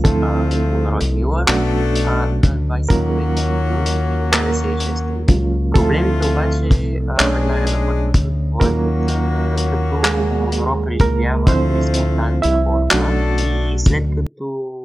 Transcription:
0.04 0.96 D2 medium
0.04 1.44 F3 medium
0.04 0.98 F3 medium
0.04 0.98 A3 medium
0.04 1.44 A3 medium
0.04 0.98 C4 medium
0.04 1.44 C4 medium
0.04 1.44 E4 medium
0.04 0.98 F4 medium
0.04 1.51 A4 medium
0.04 kick loud
0.04 closed hi-hat medium
0.51 closed hi-hat soft
1.01 1.44 C2 medium
1.01 closed hi-hat soft
1.47 2.39 B1 loud
1.47 2.87 F#3 medium
1.47 2.86 A3 medium
1.47 2.41 A3 medium
1.47 2.87 C#4 soft
1.47 2.41 D4 medium
1.47 2.87 D4 medium
1.47 2.86 F#4 medium
1.47 2.41 F#4 medium
1.47 2.41 A4 medium
1.47 clap loud
1.47 closed hi-hat medium
1.96 closed hi-hat medium
2.43 2.87 D2 loud
2.43 kick medium
2.43 closed hi-hat soft
2.89 5.25 D#2 loud
2.89 5.26 F#3 medium
2.89 5.24 F#3 medium
2.89 5.25 A#3 medium
2.89 4.30 A#3 medium
2.89 5.27 C#4 medium
2.89 5.25 C#4 medium
2.89 5.27 F4 medium
2.89 5.24 F#4 medium
2.89 4.31 A#4 medium
2.89 kick loud
2.89 closed hi-hat medium
3.37 closed hi-hat soft
3.86 closed hi-hat soft
4.32 5.72 A#3 medium
4.32 5.80 A#4 medium
4.32 clap loud
4.32 closed hi-hat medium
4.80 closed hi-hat medium
5.28 5.73 C#2 loud
5.28 5.72 F#3 medium
5.28 5.72 C#4 soft
5.28 5.72 F4 medium
5.28 kick medium
5.28 closed hi-hat medium
5.74 6.72 D2 loud
5.74 6.39 F3 medium
5.74 6.69 F3 medium
5.74 6.70 A3 medium
5.74 7.15 A3 medium
5.74 6.39 C4 soft
5.74 6.69 C4 medium
5.74 6.39 E4 medium
5.74 6.69 F4 medium
5.74 7.22 A4 medium
5.74 kick loud
5.74 closed hi-hat medium
6.22 closed hi-hat soft
6.71 7.15 C2 medium
6.71 kick medium
6.71 closed hi-hat soft
7.17 8.11 B1 loud
7.17 8.12 G#3 medium
7.17 7.82 A3 soft
7.17 8.58 C#4 medium
7.17 8.12 D4 medium
7.17 7.82 D4 medium
7.17 8.12 G#4 medium
7.17 8.65 C#5 medium
7.17 clap loud
7.17 closed hi-hat medium
7.67 closed hi-hat medium
8.14 8.58 D2 medium
8.14 kick medium
8.14 closed hi-hat medium
8.60 10.96 D#2 medium
8.60 9.24 F#3 medium
8.60 10.96 F#3 medium
8.60 10.96 A#3 medium
8.60 10.01 A#3 medium
8.60 10.96 C#4 medium
8.60 9.25 C#4 medium
8.60 9.25 F4 medium
8.60 10.96 F#4 medium
8.60 10.08 A#4 medium
8.60 kick loud
8.60 closed hi-hat medium
9.08 closed hi-hat soft
9.58 closed hi-hat soft
10.03 10.96 G#3 medium
10.03 10.95 G#4 medium
10.03 clap loud
10.03 closed hi-hat medium
10.52 closed hi-hat soft
11.00 11.44 C#2 medium
11.00 11.23 A#3 medium
11.00 11.22 A#4 loud
11.00 kick medium
11.00 closed hi-hat soft
11.47 12.39 D2 loud
11.47 12.41 F3 medium
11.47 12.11 F3 medium
11.47 12.40 A3 medium
11.47 12.41 C4 medium
11.47 12.40 C4 medium
11.47 12.11 E4 medium
11.47 12.41 F4 medium
11.47 12.46 C5 loud
11.47 kick loud
11.47 closed hi-hat medium
11.94 closed hi-hat soft
12.42 12.87 C2 loud
12.42 12.88 E4 medium
12.42 12.92 E5 loud
12.42 closed hi-hat soft
12.89 13.83 B1 medium
12.89 14.27 F#3 medium
12.89 13.83 A3 medium
12.89 14.27 A3 medium
12.89 14.27 C#4 soft
12.89 13.83 D4 medium
12.89 14.27 D4 medium
12.89 13.83 F#4 medium
12.89 14.27 F#4 medium
12.89 13.83 A4 medium
12.89 clap loud
12.89 closed hi-hat medium
13.38 closed hi-hat soft
13.86 14.27 D2 medium
13.86 kick loud
13.86 closed hi-hat soft

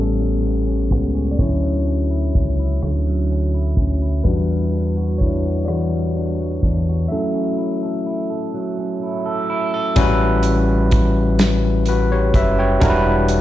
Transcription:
0.00 0.92 A1 medium
0.00 1.48 A2 medium
0.00 0.19 G3 soft
0.00 1.41 G3 soft
0.00 0.42 B3 medium
0.00 1.40 B3 medium
0.00 0.66 C#4 medium
0.00 1.40 C#4 medium
0.00 1.41 G4 medium
0.00 1.41 A4 medium
0.20 1.49 G3 medium
0.43 0.90 B3 soft
0.43 closed hi-hat soft
0.67 1.14 C#4 medium
0.91 1.35 C#2 medium
0.91 1.48 B3 medium
0.91 kick medium
0.91 closed hi-hat soft
1.15 1.87 C#4 medium
1.31 1.39 D5 medium
1.39 2.30 D2 medium
1.39 2.83 D3 medium
1.39 2.78 F#3 medium
1.39 2.78 C#4 soft
1.39 3.74 E4 medium
1.39 3.73 C#5 medium
1.39 kick loud
1.39 closed hi-hat medium
1.63 3.07 F#3 soft
1.86 2.34 C#4 medium
1.86 closed hi-hat soft
2.10 2.59 E4 medium
2.34 2.79 C#2 medium
2.34 3.29 C#4 medium
2.34 kick medium
2.34 closed hi-hat soft
2.59 3.54 E4 medium
2.82 3.74 D2 medium
2.82 4.26 D3 medium
2.82 cross-stick medium
2.82 closed hi-hat medium
3.07 4.50 F#3 medium
3.29 3.77 C#4 soft
3.29 closed hi-hat soft
3.54 4.02 E4 medium
3.77 4.21 D2 medium
3.77 4.35 C#4 medium
3.77 kick medium
3.77 closed hi-hat soft
4.02 4.76 E4 medium
4.24 6.59 E2 medium
4.24 5.69 E3 medium
4.24 4.88 G3 medium
4.24 5.17 D4 medium
4.24 4.89 F#4 medium
4.24 5.22 B4 medium
4.24 kick loud
4.24 closed hi-hat medium
4.50 5.92 G3 medium
4.72 5.20 D4 medium
4.72 closed hi-hat medium
4.97 5.45 F#4 medium
5.18 6.16 D4 medium
5.18 5.65 E4 medium
5.18 5.63 C#5 medium
5.18 kick medium
5.18 closed hi-hat soft
5.46 6.40 F#4 medium
5.65 7.07 F#4 medium
5.65 7.13 D5 medium
5.65 cross-stick medium
5.65 closed hi-hat medium
5.69 8.57 E3 medium
5.94 7.11 G3 medium
6.15 6.62 D4 medium
6.15 closed hi-hat soft
6.40 6.89 F#4 medium
6.63 7.07 E2 medium
6.63 7.20 D4 medium
6.63 kick medium
6.63 closed hi-hat soft
6.89 7.58 F#4 medium
7.08 8.54 F#3 medium
7.08 9.92 A3 medium
7.08 9.92 C#4 soft
7.08 9.93 E4 medium
7.08 8.98 A4 medium
7.08 8.96 E5 loud
7.35 8.78 C#4 medium
7.58 8.06 E4 medium
7.83 8.30 A4 medium
8.06 9.02 E4 medium
8.30 9.25 A4 medium
8.54 10.56 F#3 medium
8.79 10.56 C#4 medium
9.03 9.49 E4 medium
9.26 9.73 A4 medium
9.50 10.56 E4 medium
9.74 10.56 A4 medium
9.96 12.31 A1 loud
9.96 11.23 G3 medium
9.96 11.23 C#4 medium
9.96 11.24 E4 medium
9.96 11.24 F#4 medium
9.96 11.24 B4 loud
9.96 kick loud
9.96 closed hi-hat medium
10.43 closed hi-hat medium
10.91 kick loud
10.91 closed hi-hat medium
11.39 snare loud
11.39 closed hi-hat medium
11.86 12.11 F#4 medium
11.86 12.10 B4 medium
11.86 closed hi-hat medium
12.12 12.34 G4 medium
12.12 12.34 C#5 medium
12.34 12.78 F#1 medium
12.34 12.58 B4 medium
12.34 12.57 E5 medium
12.34 kick loud
12.34 closed hi-hat soft
12.59 13.04 C#5 medium
12.59 13.04 G5 medium
12.80 13.41 E1 loud
12.80 13.41 G3 loud
12.80 13.41 D4 loud
12.80 13.41 E4 loud
12.80 13.41 F#4 medium
12.80 12.89 A#4 medium
12.80 kick loud
12.80 closed hi-hat medium
12.90 13.41 B4 loud
13.28 closed hi-hat medium

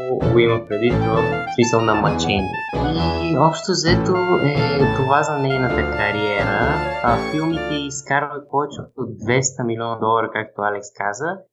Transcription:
0.20 0.41 E1 medium
0.20 0.41 E1 loud
0.20 0.41 E2 medium
0.20 0.41 E3 medium
0.20 0.40 A3 medium
0.20 0.41 C#4 medium
0.20 0.41 E4 medium
0.20 0.41 A4 medium
0.48 0.57 D5 medium
0.71 0.85 E5 medium
0.87 1.10 A1 medium
0.87 1.10 A2 medium
0.87 1.10 E3 medium
0.87 1.10 A3 medium
0.87 1.10 C#4 medium
0.87 1.10 E4 medium
0.87 1.10 A4 medium
0.87 0.93 F5 medium
0.91 1.10 A4 medium
1.01 1.14 G5 medium
1.13 1.33 E1 medium
1.13 1.33 E2 medium
1.13 1.33 E3 medium
1.13 1.33 A3 medium
1.13 1.33 C#4 medium
1.13 1.33 E4 medium
1.13 1.33 A4 medium
1.13 1.31 A5 medium
1.32 1.45 F5 loud
1.47 1.53 G5 loud
1.62 1.77 A5 loud
1.79 2.04 D2 medium
1.79 1.93 A#5 loud
1.87 1.94 C#2 medium
1.93 1.99 D2 medium
1.93 2.00 A5 loud
1.99 2.05 D#2 medium
2.04 2.24 E2 medium
2.04 2.24 E2 loud
2.04 2.24 E3 medium
2.04 2.24 B3 medium
2.04 2.24 D4 medium
2.04 2.25 D4 medium
2.04 2.25 E4 medium
2.04 2.24 G#4 medium
2.04 2.25 G#4 medium
2.08 2.14 G#5 loud
2.24 2.37 F#5 medium
2.38 2.52 G#5 loud
2.53 2.68 A5 medium
2.69 2.75 G#5 medium
2.73 2.93 B1 medium
2.73 2.93 B2 medium
2.73 2.93 E3 medium
2.73 2.93 B3 medium
2.73 2.93 D4 medium
2.73 2.94 D4 medium
2.73 2.94 E4 medium
2.73 2.93 G#4 medium
2.73 2.94 G#4 medium
2.84 2.90 F#5 medium
2.95 3.16 E2 medium
2.95 3.16 E2 loud
2.95 3.16 E3 medium
2.95 3.16 B3 medium
2.95 3.15 D4 medium
2.95 3.16 D4 medium
2.95 3.16 E4 medium
2.95 3.16 G#4 medium
2.99 3.63 E5 medium
3.87 4.07 A1 medium
3.87 4.07 A1 loud
3.87 4.07 A2 medium
3.87 4.07 E3 medium
3.87 4.07 A3 medium
3.87 4.07 C#4 medium
3.87 4.07 E4 medium
3.87 4.07 A4 medium
3.87 4.07 A4 loud
4.14 4.77 F5 medium
4.55 4.75 E1 medium
4.55 4.75 E2 medium
4.55 4.75 E3 medium
4.55 4.75 A3 medium
4.55 4.75 C#4 medium
4.55 4.75 E4 medium
4.55 4.75 A4 medium
4.55 4.76 A4 loud
4.79 4.98 A1 loud
4.79 4.99 A1 medium
4.79 4.98 A2 medium
4.79 4.98 E3 medium
4.79 4.98 A3 medium
4.79 4.98 C#4 medium
4.79 4.98 E4 medium
4.79 4.98 A4 loud
4.79 4.99 A4 medium
4.79 5.45 A5 loud
5.48 5.69 C2 medium
5.48 7.05 F5 medium
5.54 5.59 B1 medium
5.59 5.65 C2 medium
5.64 5.70 C#2 medium
5.69 5.89 D2 medium
5.69 5.89 D2 loud
5.69 5.89 D3 medium
5.69 5.89 F3 medium
5.69 5.89 A3 medium
5.69 5.89 D4 medium
5.69 5.89 F4 medium
5.69 5.89 A4 medium
5.93 6.40 D5 loud
5.93 6.14 A5 medium
6.16 6.40 A#5 medium
6.38 6.58 A1 medium
6.38 6.58 A2 medium
6.38 6.58 F3 medium
6.38 6.58 A3 medium
6.38 6.58 D4 medium
6.38 6.58 F4 medium
6.38 6.58 A4 loud
6.38 6.58 A4 medium
6.38 6.63 C#5 medium
6.38 6.61 A5 medium
6.61 6.81 D2 medium
6.61 6.81 D3 medium
6.61 6.81 F3 medium
6.61 6.81 A3 medium
6.61 6.80 D4 medium
6.61 6.81 D4 medium
6.61 6.81 F4 medium
6.61 6.81 A4 medium
6.61 6.86 D5 loud
6.61 7.04 A5 loud
6.85 6.94 C#5 loud
6.95 7.09 D5 loud
7.07 7.27 A1 medium
7.07 7.27 A2 medium
7.07 7.27 E3 medium
7.07 7.27 A3 medium
7.07 7.27 C#4 medium
7.07 7.27 G4 medium
7.07 7.27 A4 medium
7.07 7.54 C#5 medium
7.07 7.50 C#6 medium
7.53 7.72 D2 medium
7.53 7.73 D2 medium
7.53 7.73 A3 soft
7.53 7.72 D4 medium
7.53 7.72 D4 soft
7.53 7.72 F4 medium
7.53 7.73 F4 medium
7.53 7.72 A4 medium
7.53 7.76 D5 medium
7.53 7.75 F5 medium
7.53 7.75 F6 medium

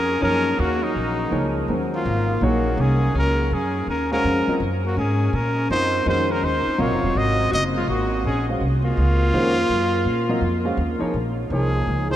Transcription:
0.00 0.21 F2 medium
0.00 0.20 C#4 medium
0.00 0.22 A#4 loud
0.20 0.57 F#2 medium
0.20 0.77 F3 medium
0.20 0.77 A#3 medium
0.20 0.59 C#4 medium
0.20 0.77 D#4 medium
0.20 0.78 G#4 medium
0.20 0.61 A#4 medium
0.20 0.78 C#5 medium
0.58 0.94 D#2 medium
0.58 0.84 A#3 medium
0.58 0.85 F#4 medium
0.82 1.56 F#3 medium
0.82 1.56 D#4 medium
0.95 1.31 A#1 medium
1.31 1.67 C#2 medium
1.31 1.67 F3 medium
1.31 1.67 A#3 soft
1.31 1.67 D#4 medium
1.31 1.67 G#4 medium
1.31 1.67 C#5 medium
1.68 2.04 D#2 medium
1.68 2.24 D#3 medium
1.68 2.25 F#3 medium
1.68 2.24 G#3 soft
1.68 2.24 C#4 soft
1.68 2.25 C5 medium
1.93 2.43 A#3 medium
1.93 2.46 F4 medium
2.05 2.41 G#1 medium
2.41 2.77 A#1 medium
2.41 3.44 F#3 medium
2.41 3.44 A#3 medium
2.41 2.82 A#3 medium
2.41 3.44 D#4 medium
2.41 2.82 F#4 medium
2.41 3.44 G#4 medium
2.41 3.44 C#5 medium
2.77 3.13 C2 medium
2.77 3.14 C#4 medium
2.77 3.16 G#4 medium
3.14 3.50 C#2 medium
3.14 3.52 C#4 medium
3.14 3.55 A#4 medium
3.51 3.86 F#2 medium
3.51 3.88 C#4 medium
3.51 3.89 G#4 medium
3.87 4.22 D#2 medium
3.87 4.11 C#4 medium
3.87 4.11 A#4 medium
4.11 4.45 G#3 medium
4.11 4.45 C#4 medium
4.11 4.58 C#4 medium
4.11 4.46 F#4 medium
4.11 4.58 A#4 medium
4.11 4.46 C5 medium
4.11 4.46 F5 medium
4.24 4.46 F2 medium
4.47 4.59 F#3 medium
4.47 4.60 C4 medium
4.47 4.60 F4 soft
4.47 4.60 A#4 soft
4.47 4.60 D#5 medium
4.47 muted upright bass stroke soft
4.60 4.96 F#2 medium
4.86 4.96 A#3 medium
4.86 4.97 F#4 medium
4.97 5.32 G#2 medium
4.97 5.33 C#4 medium
4.97 5.37 G#4 medium
5.33 5.68 A#2 medium
5.33 5.69 C#4 medium
5.33 5.70 A#4 medium
5.70 6.05 F#2 medium
5.70 6.06 F#3 medium
5.70 6.06 C4 soft
5.70 6.05 D#4 medium
5.70 6.06 F4 soft
5.70 6.06 A#4 soft
5.70 6.04 C5 medium
5.70 6.06 D#5 medium
6.06 6.41 F2 medium
6.06 6.62 D#3 medium
6.06 6.62 G#3 medium
6.06 6.62 C#4 medium
6.06 6.31 D#4 medium
6.06 6.62 F#4 medium
6.06 6.62 C5 medium
6.06 6.33 C5 medium
6.29 6.44 C#4 medium
6.29 6.46 A#4 medium
6.43 6.65 D#2 medium
6.43 6.81 D#4 medium
6.43 6.82 C5 medium
6.66 muted upright bass stroke soft
6.78 6.91 A#1 medium
6.78 7.80 C3 medium
6.78 7.80 F#3 medium
6.78 7.17 F4 medium
6.78 7.81 A#4 medium
6.78 7.19 C#5 medium
6.78 7.81 D#5 medium
6.78 7.80 F5 medium
6.91 7.03 F#1 medium
7.03 7.14 D#1 medium
7.15 7.51 G#1 medium
7.15 7.50 F#4 medium
7.15 7.53 D#5 loud
7.51 7.87 F#1 medium
7.51 7.62 F#4 medium
7.51 7.64 D#5 loud
7.75 7.87 G#3 medium
7.75 7.88 F4 medium
7.87 8.23 G#1 medium
7.87 8.22 A#3 medium
7.87 8.22 F#4 medium
8.24 8.59 A#1 medium
8.24 8.47 C#4 medium
8.24 8.47 G#4 medium
8.49 8.60 G#3 medium
8.49 8.60 C#4 medium
8.49 8.60 F#4 medium
8.49 8.60 C5 soft
8.49 8.60 F5 medium
8.61 8.96 C2 medium
8.84 10.74 A#3 loud
8.84 10.75 F4 loud
8.97 9.32 C#2 medium
9.33 9.68 F2 medium
9.33 9.55 D#3 medium
9.33 9.55 G#3 medium
9.33 9.55 C#4 medium
9.33 9.55 F#4 medium
9.33 9.55 C5 medium
9.69 10.04 F#2 medium
10.05 10.41 A#2 medium
10.29 10.41 F#3 medium
10.29 10.41 C4 medium
10.29 10.41 F4 medium
10.29 10.41 A#4 medium
10.29 10.41 D#5 medium
10.41 10.77 F2 medium
10.64 10.77 G#3 medium
10.64 10.76 C#4 medium
10.64 10.77 F#4 medium
10.64 10.77 C5 soft
10.64 10.77 F5 medium
10.77 11.00 D#2 medium
10.99 11.12 F3 medium
10.99 11.12 A#3 medium
10.99 11.12 D#4 medium
10.99 11.12 G#4 medium
10.99 11.13 C#5 medium
10.99 muted upright bass stroke soft
11.14 11.49 A#1 medium
11.50 11.86 C2 medium
11.50 12.06 F3 medium
11.50 12.06 A#3 soft
11.50 12.06 D#4 soft
11.50 12.06 G#4 medium
11.50 12.08 G#4 medium
11.50 12.07 C#5 medium
11.87 12.16 C#2 medium
12.10 12.16 F3 medium
12.10 12.16 A#3 medium
12.10 12.16 D#4 soft
12.10 12.16 G#4 medium
12.10 12.16 C5 medium

